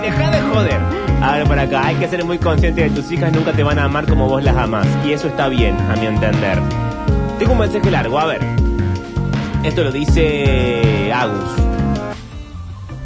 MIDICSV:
0, 0, Header, 1, 7, 480
1, 0, Start_track
1, 0, Key_signature, -5, "major"
1, 0, Tempo, 750000
1, 1653, Time_signature, 4, 2, 24, 8
1, 7765, End_track
2, 0, Start_track
2, 0, Title_t, "Analog synth pad"
2, 0, Program_c, 0, 89
2, 0, Note_on_c, 0, 68, 76
2, 0, Note_on_c, 0, 77, 67
2, 0, Note_on_c, 0, 84, 86
2, 1635, Note_off_c, 0, 84, 0
2, 3548, Note_off_c, 0, 68, 0
2, 3567, Note_on_c, 0, 70, 81
2, 7384, Note_off_c, 0, 70, 0
2, 7411, Note_on_c, 0, 80, 71
2, 7412, Note_on_c, 0, 72, 76
2, 7765, Note_off_c, 0, 72, 0
2, 7765, Note_off_c, 0, 77, 0
2, 7765, Note_off_c, 0, 80, 0
2, 7765, End_track
3, 0, Start_track
3, 0, Title_t, "Tenor saxophone"
3, 0, Program_c, 1, 66
3, 0, Note_on_c, 1, 56, 89
3, 452, Note_on_c, 1, 60, 93
3, 462, Note_off_c, 1, 56, 0
3, 692, Note_on_c, 1, 61, 96
3, 701, Note_off_c, 1, 60, 0
3, 923, Note_off_c, 1, 61, 0
3, 927, Note_on_c, 1, 65, 99
3, 1384, Note_off_c, 1, 65, 0
3, 3088, Note_on_c, 1, 61, 91
3, 3545, Note_off_c, 1, 61, 0
3, 3567, Note_on_c, 1, 65, 113
3, 3793, Note_off_c, 1, 65, 0
3, 3812, Note_on_c, 1, 65, 103
3, 4036, Note_off_c, 1, 65, 0
3, 4053, Note_on_c, 1, 63, 94
3, 4534, Note_on_c, 1, 61, 82
3, 4544, Note_off_c, 1, 63, 0
3, 5013, Note_off_c, 1, 61, 0
3, 6691, Note_on_c, 1, 61, 93
3, 7146, Note_off_c, 1, 61, 0
3, 7169, Note_on_c, 1, 60, 91
3, 7394, Note_off_c, 1, 60, 0
3, 7410, Note_on_c, 1, 58, 92
3, 7651, Note_on_c, 1, 56, 92
3, 7661, Note_off_c, 1, 58, 0
3, 7765, Note_off_c, 1, 56, 0
3, 7765, End_track
4, 0, Start_track
4, 0, Title_t, "FM electric piano"
4, 0, Program_c, 2, 5
4, 0, Control_c, 2, 64, 127
4, 0, Note_on_c, 2, 56, 77
4, 0, Note_on_c, 2, 60, 75
4, 0, Note_on_c, 2, 63, 74
4, 0, Note_on_c, 2, 65, 89
4, 661, Note_off_c, 2, 56, 0
4, 664, Note_off_c, 2, 60, 0
4, 668, Note_off_c, 2, 63, 0
4, 671, Note_off_c, 2, 65, 0
4, 687, Note_on_c, 2, 56, 85
4, 690, Note_on_c, 2, 60, 79
4, 693, Note_on_c, 2, 63, 76
4, 696, Note_on_c, 2, 70, 93
4, 832, Note_off_c, 2, 56, 0
4, 834, Note_off_c, 2, 60, 0
4, 835, Note_off_c, 2, 63, 0
4, 837, Note_off_c, 2, 70, 0
4, 922, Note_on_c, 2, 56, 84
4, 927, Note_on_c, 2, 60, 79
4, 934, Note_on_c, 2, 63, 82
4, 941, Note_on_c, 2, 65, 96
4, 1621, Note_off_c, 2, 56, 0
4, 1624, Note_off_c, 2, 60, 0
4, 1627, Note_off_c, 2, 63, 0
4, 1631, Note_off_c, 2, 65, 0
4, 1640, Note_on_c, 2, 56, 82
4, 1647, Note_on_c, 2, 60, 76
4, 1652, Note_on_c, 2, 63, 76
4, 1659, Note_on_c, 2, 65, 89
4, 2580, Note_off_c, 2, 56, 0
4, 2584, Note_off_c, 2, 60, 0
4, 2586, Note_off_c, 2, 63, 0
4, 2590, Note_off_c, 2, 65, 0
4, 2605, Note_on_c, 2, 56, 85
4, 2609, Note_on_c, 2, 60, 79
4, 2612, Note_on_c, 2, 63, 78
4, 2615, Note_on_c, 2, 70, 90
4, 2751, Note_off_c, 2, 56, 0
4, 2753, Note_off_c, 2, 60, 0
4, 2755, Note_off_c, 2, 63, 0
4, 2756, Note_off_c, 2, 70, 0
4, 2842, Note_on_c, 2, 56, 91
4, 2848, Note_on_c, 2, 72, 80
4, 2854, Note_on_c, 2, 63, 82
4, 2860, Note_on_c, 2, 65, 97
4, 3541, Note_off_c, 2, 56, 0
4, 3544, Note_off_c, 2, 72, 0
4, 3547, Note_off_c, 2, 63, 0
4, 3550, Note_off_c, 2, 65, 0
4, 3561, Note_on_c, 2, 56, 84
4, 3568, Note_on_c, 2, 58, 75
4, 3574, Note_on_c, 2, 61, 76
4, 3580, Note_on_c, 2, 65, 93
4, 3581, Control_c, 2, 64, 0
4, 3714, Control_c, 2, 64, 127
4, 4501, Note_off_c, 2, 56, 0
4, 4504, Note_off_c, 2, 58, 0
4, 4507, Note_off_c, 2, 61, 0
4, 4510, Note_off_c, 2, 65, 0
4, 4525, Note_on_c, 2, 56, 88
4, 4529, Note_on_c, 2, 58, 78
4, 4532, Note_on_c, 2, 61, 80
4, 4535, Note_on_c, 2, 68, 97
4, 4671, Note_off_c, 2, 56, 0
4, 4673, Note_off_c, 2, 58, 0
4, 4675, Note_off_c, 2, 61, 0
4, 4676, Note_off_c, 2, 68, 0
4, 4762, Note_on_c, 2, 56, 87
4, 4769, Note_on_c, 2, 58, 80
4, 4776, Note_on_c, 2, 61, 81
4, 4781, Note_on_c, 2, 65, 101
4, 5461, Note_off_c, 2, 56, 0
4, 5465, Note_off_c, 2, 58, 0
4, 5468, Note_off_c, 2, 61, 0
4, 5471, Note_off_c, 2, 65, 0
4, 5484, Note_on_c, 2, 56, 78
4, 5490, Note_on_c, 2, 58, 77
4, 5497, Note_on_c, 2, 61, 76
4, 5504, Note_on_c, 2, 65, 91
4, 6422, Note_off_c, 2, 56, 0
4, 6425, Note_off_c, 2, 58, 0
4, 6429, Note_off_c, 2, 61, 0
4, 6432, Note_off_c, 2, 65, 0
4, 6445, Note_on_c, 2, 56, 85
4, 6449, Note_on_c, 2, 58, 79
4, 6451, Note_on_c, 2, 61, 77
4, 6454, Note_on_c, 2, 68, 95
4, 6591, Note_off_c, 2, 56, 0
4, 6593, Note_off_c, 2, 58, 0
4, 6594, Note_off_c, 2, 61, 0
4, 6596, Note_off_c, 2, 68, 0
4, 6682, Note_on_c, 2, 56, 89
4, 6687, Note_on_c, 2, 58, 82
4, 6693, Note_on_c, 2, 49, 79
4, 6700, Note_on_c, 2, 65, 95
4, 7381, Note_off_c, 2, 56, 0
4, 7384, Note_off_c, 2, 58, 0
4, 7387, Note_off_c, 2, 49, 0
4, 7390, Note_off_c, 2, 65, 0
4, 7402, Note_on_c, 2, 56, 79
4, 7407, Note_on_c, 2, 60, 76
4, 7414, Note_on_c, 2, 63, 75
4, 7420, Control_c, 2, 64, 0
4, 7421, Note_on_c, 2, 65, 91
4, 7538, Control_c, 2, 64, 127
4, 7765, Note_off_c, 2, 56, 0
4, 7765, Note_off_c, 2, 60, 0
4, 7765, Note_off_c, 2, 63, 0
4, 7765, Note_off_c, 2, 65, 0
4, 7765, End_track
5, 0, Start_track
5, 0, Title_t, "Slap bass"
5, 0, Program_c, 3, 36
5, 104, Note_on_c, 3, 49, 75
5, 193, Note_off_c, 3, 49, 0
5, 343, Note_on_c, 3, 44, 76
5, 432, Note_off_c, 3, 44, 0
5, 454, Note_on_c, 3, 41, 82
5, 560, Note_off_c, 3, 41, 0
5, 691, Note_on_c, 3, 49, 76
5, 799, Note_off_c, 3, 49, 0
5, 931, Note_on_c, 3, 37, 83
5, 1039, Note_off_c, 3, 37, 0
5, 1171, Note_on_c, 3, 49, 90
5, 1279, Note_off_c, 3, 49, 0
5, 1543, Note_on_c, 3, 41, 95
5, 1632, Note_off_c, 3, 41, 0
5, 1784, Note_on_c, 3, 37, 96
5, 1873, Note_off_c, 3, 37, 0
5, 2023, Note_on_c, 3, 49, 77
5, 2112, Note_off_c, 3, 49, 0
5, 2262, Note_on_c, 3, 44, 78
5, 2352, Note_off_c, 3, 44, 0
5, 2373, Note_on_c, 3, 41, 83
5, 2480, Note_off_c, 3, 41, 0
5, 2610, Note_on_c, 3, 44, 95
5, 2719, Note_off_c, 3, 44, 0
5, 2851, Note_on_c, 3, 37, 90
5, 2959, Note_off_c, 3, 37, 0
5, 3094, Note_on_c, 3, 49, 77
5, 3201, Note_off_c, 3, 49, 0
5, 3705, Note_on_c, 3, 42, 97
5, 3793, Note_off_c, 3, 42, 0
5, 3943, Note_on_c, 3, 30, 78
5, 4033, Note_off_c, 3, 30, 0
5, 4183, Note_on_c, 3, 37, 78
5, 4273, Note_off_c, 3, 37, 0
5, 4293, Note_on_c, 3, 46, 86
5, 4400, Note_off_c, 3, 46, 0
5, 4532, Note_on_c, 3, 30, 77
5, 4639, Note_off_c, 3, 30, 0
5, 4772, Note_on_c, 3, 42, 86
5, 4879, Note_off_c, 3, 42, 0
5, 5013, Note_on_c, 3, 30, 89
5, 5120, Note_off_c, 3, 30, 0
5, 5384, Note_on_c, 3, 46, 96
5, 5473, Note_off_c, 3, 46, 0
5, 5623, Note_on_c, 3, 42, 94
5, 5712, Note_off_c, 3, 42, 0
5, 5864, Note_on_c, 3, 30, 77
5, 5953, Note_off_c, 3, 30, 0
5, 6104, Note_on_c, 3, 37, 78
5, 6193, Note_off_c, 3, 37, 0
5, 6212, Note_on_c, 3, 46, 81
5, 6319, Note_off_c, 3, 46, 0
5, 6451, Note_on_c, 3, 37, 92
5, 6559, Note_off_c, 3, 37, 0
5, 6691, Note_on_c, 3, 42, 91
5, 6799, Note_off_c, 3, 42, 0
5, 6932, Note_on_c, 3, 30, 77
5, 7040, Note_off_c, 3, 30, 0
5, 7545, Note_on_c, 3, 37, 97
5, 7633, Note_off_c, 3, 37, 0
5, 7765, End_track
6, 0, Start_track
6, 0, Title_t, "Muted slap bass strokes"
6, 1063, Note_on_c, 9, 29, 41
6, 1127, Note_off_c, 9, 29, 0
6, 1650, Note_on_c, 9, 29, 40
6, 1714, Note_off_c, 9, 29, 0
6, 2985, Note_on_c, 9, 29, 42
6, 3049, Note_off_c, 9, 29, 0
6, 3572, Note_on_c, 9, 29, 40
6, 3636, Note_off_c, 9, 29, 0
6, 4905, Note_on_c, 9, 29, 42
6, 4969, Note_off_c, 9, 29, 0
6, 5491, Note_on_c, 9, 29, 41
6, 5555, Note_off_c, 9, 29, 0
6, 6823, Note_on_c, 9, 29, 41
6, 6887, Note_off_c, 9, 29, 0
6, 7412, Note_on_c, 9, 29, 41
6, 7476, Note_off_c, 9, 29, 0
6, 7765, End_track
7, 0, Start_track
7, 0, Title_t, "Drums"
7, 103, Note_on_c, 9, 42, 40
7, 167, Note_off_c, 9, 42, 0
7, 212, Note_on_c, 9, 38, 114
7, 212, Note_on_c, 9, 42, 66
7, 276, Note_off_c, 9, 38, 0
7, 276, Note_off_c, 9, 42, 0
7, 343, Note_on_c, 9, 42, 39
7, 407, Note_off_c, 9, 42, 0
7, 452, Note_on_c, 9, 42, 98
7, 516, Note_off_c, 9, 42, 0
7, 584, Note_on_c, 9, 42, 38
7, 648, Note_off_c, 9, 42, 0
7, 691, Note_on_c, 9, 36, 112
7, 694, Note_on_c, 9, 42, 67
7, 755, Note_off_c, 9, 36, 0
7, 758, Note_off_c, 9, 42, 0
7, 824, Note_on_c, 9, 42, 39
7, 888, Note_off_c, 9, 42, 0
7, 930, Note_on_c, 9, 36, 100
7, 933, Note_on_c, 9, 42, 90
7, 994, Note_off_c, 9, 36, 0
7, 997, Note_off_c, 9, 42, 0
7, 1064, Note_on_c, 9, 42, 39
7, 1128, Note_off_c, 9, 42, 0
7, 1172, Note_on_c, 9, 38, 113
7, 1172, Note_on_c, 9, 42, 65
7, 1236, Note_off_c, 9, 38, 0
7, 1236, Note_off_c, 9, 42, 0
7, 1304, Note_on_c, 9, 42, 39
7, 1368, Note_off_c, 9, 42, 0
7, 1413, Note_on_c, 9, 42, 94
7, 1477, Note_off_c, 9, 42, 0
7, 1545, Note_on_c, 9, 42, 39
7, 1609, Note_off_c, 9, 42, 0
7, 1650, Note_on_c, 9, 36, 117
7, 1654, Note_on_c, 9, 42, 64
7, 1714, Note_off_c, 9, 36, 0
7, 1718, Note_off_c, 9, 42, 0
7, 1785, Note_on_c, 9, 38, 36
7, 1785, Note_on_c, 9, 42, 38
7, 1849, Note_off_c, 9, 38, 0
7, 1849, Note_off_c, 9, 42, 0
7, 1894, Note_on_c, 9, 42, 91
7, 1958, Note_off_c, 9, 42, 0
7, 2025, Note_on_c, 9, 42, 39
7, 2089, Note_off_c, 9, 42, 0
7, 2135, Note_on_c, 9, 38, 115
7, 2135, Note_on_c, 9, 42, 66
7, 2199, Note_off_c, 9, 38, 0
7, 2199, Note_off_c, 9, 42, 0
7, 2265, Note_on_c, 9, 42, 41
7, 2329, Note_off_c, 9, 42, 0
7, 2373, Note_on_c, 9, 42, 96
7, 2437, Note_off_c, 9, 42, 0
7, 2505, Note_on_c, 9, 42, 40
7, 2569, Note_off_c, 9, 42, 0
7, 2610, Note_on_c, 9, 36, 116
7, 2614, Note_on_c, 9, 42, 66
7, 2674, Note_off_c, 9, 36, 0
7, 2678, Note_off_c, 9, 42, 0
7, 2745, Note_on_c, 9, 42, 38
7, 2809, Note_off_c, 9, 42, 0
7, 2851, Note_on_c, 9, 36, 105
7, 2852, Note_on_c, 9, 42, 89
7, 2915, Note_off_c, 9, 36, 0
7, 2916, Note_off_c, 9, 42, 0
7, 2984, Note_on_c, 9, 42, 41
7, 3048, Note_off_c, 9, 42, 0
7, 3094, Note_on_c, 9, 38, 115
7, 3094, Note_on_c, 9, 42, 70
7, 3158, Note_off_c, 9, 38, 0
7, 3158, Note_off_c, 9, 42, 0
7, 3224, Note_on_c, 9, 42, 38
7, 3288, Note_off_c, 9, 42, 0
7, 3333, Note_on_c, 9, 42, 95
7, 3397, Note_off_c, 9, 42, 0
7, 3465, Note_on_c, 9, 42, 40
7, 3529, Note_off_c, 9, 42, 0
7, 3571, Note_on_c, 9, 36, 122
7, 3574, Note_on_c, 9, 42, 65
7, 3635, Note_off_c, 9, 36, 0
7, 3638, Note_off_c, 9, 42, 0
7, 3704, Note_on_c, 9, 42, 39
7, 3768, Note_off_c, 9, 42, 0
7, 3814, Note_on_c, 9, 42, 95
7, 3878, Note_off_c, 9, 42, 0
7, 3944, Note_on_c, 9, 42, 38
7, 4008, Note_off_c, 9, 42, 0
7, 4054, Note_on_c, 9, 38, 118
7, 4054, Note_on_c, 9, 42, 63
7, 4118, Note_off_c, 9, 38, 0
7, 4118, Note_off_c, 9, 42, 0
7, 4185, Note_on_c, 9, 42, 39
7, 4249, Note_off_c, 9, 42, 0
7, 4294, Note_on_c, 9, 42, 94
7, 4358, Note_off_c, 9, 42, 0
7, 4426, Note_on_c, 9, 42, 39
7, 4490, Note_off_c, 9, 42, 0
7, 4532, Note_on_c, 9, 36, 119
7, 4534, Note_on_c, 9, 42, 68
7, 4596, Note_off_c, 9, 36, 0
7, 4598, Note_off_c, 9, 42, 0
7, 4666, Note_on_c, 9, 42, 38
7, 4730, Note_off_c, 9, 42, 0
7, 4772, Note_on_c, 9, 36, 111
7, 4774, Note_on_c, 9, 42, 89
7, 4836, Note_off_c, 9, 36, 0
7, 4838, Note_off_c, 9, 42, 0
7, 4905, Note_on_c, 9, 42, 40
7, 4969, Note_off_c, 9, 42, 0
7, 5014, Note_on_c, 9, 38, 118
7, 5014, Note_on_c, 9, 42, 66
7, 5078, Note_off_c, 9, 38, 0
7, 5078, Note_off_c, 9, 42, 0
7, 5144, Note_on_c, 9, 42, 37
7, 5208, Note_off_c, 9, 42, 0
7, 5254, Note_on_c, 9, 42, 92
7, 5318, Note_off_c, 9, 42, 0
7, 5385, Note_on_c, 9, 42, 41
7, 5449, Note_off_c, 9, 42, 0
7, 5492, Note_on_c, 9, 36, 120
7, 5495, Note_on_c, 9, 42, 62
7, 5556, Note_off_c, 9, 36, 0
7, 5559, Note_off_c, 9, 42, 0
7, 5625, Note_on_c, 9, 38, 35
7, 5625, Note_on_c, 9, 42, 37
7, 5689, Note_off_c, 9, 38, 0
7, 5689, Note_off_c, 9, 42, 0
7, 5732, Note_on_c, 9, 42, 85
7, 5796, Note_off_c, 9, 42, 0
7, 5863, Note_on_c, 9, 42, 36
7, 5927, Note_off_c, 9, 42, 0
7, 5973, Note_on_c, 9, 38, 117
7, 5973, Note_on_c, 9, 42, 62
7, 6037, Note_off_c, 9, 38, 0
7, 6037, Note_off_c, 9, 42, 0
7, 6103, Note_on_c, 9, 42, 37
7, 6167, Note_off_c, 9, 42, 0
7, 6211, Note_on_c, 9, 42, 91
7, 6275, Note_off_c, 9, 42, 0
7, 6343, Note_on_c, 9, 42, 38
7, 6407, Note_off_c, 9, 42, 0
7, 6451, Note_on_c, 9, 36, 118
7, 6452, Note_on_c, 9, 42, 61
7, 6515, Note_off_c, 9, 36, 0
7, 6516, Note_off_c, 9, 42, 0
7, 6585, Note_on_c, 9, 42, 35
7, 6649, Note_off_c, 9, 42, 0
7, 6691, Note_on_c, 9, 36, 108
7, 6692, Note_on_c, 9, 42, 88
7, 6755, Note_off_c, 9, 36, 0
7, 6756, Note_off_c, 9, 42, 0
7, 6825, Note_on_c, 9, 42, 39
7, 6889, Note_off_c, 9, 42, 0
7, 6934, Note_on_c, 9, 38, 124
7, 6934, Note_on_c, 9, 42, 64
7, 6998, Note_off_c, 9, 38, 0
7, 6998, Note_off_c, 9, 42, 0
7, 7064, Note_on_c, 9, 42, 37
7, 7128, Note_off_c, 9, 42, 0
7, 7172, Note_on_c, 9, 42, 88
7, 7236, Note_off_c, 9, 42, 0
7, 7302, Note_on_c, 9, 42, 39
7, 7366, Note_off_c, 9, 42, 0
7, 7411, Note_on_c, 9, 36, 117
7, 7411, Note_on_c, 9, 42, 62
7, 7475, Note_off_c, 9, 36, 0
7, 7475, Note_off_c, 9, 42, 0
7, 7542, Note_on_c, 9, 42, 35
7, 7606, Note_off_c, 9, 42, 0
7, 7651, Note_on_c, 9, 42, 87
7, 7715, Note_off_c, 9, 42, 0
7, 7765, End_track
0, 0, End_of_file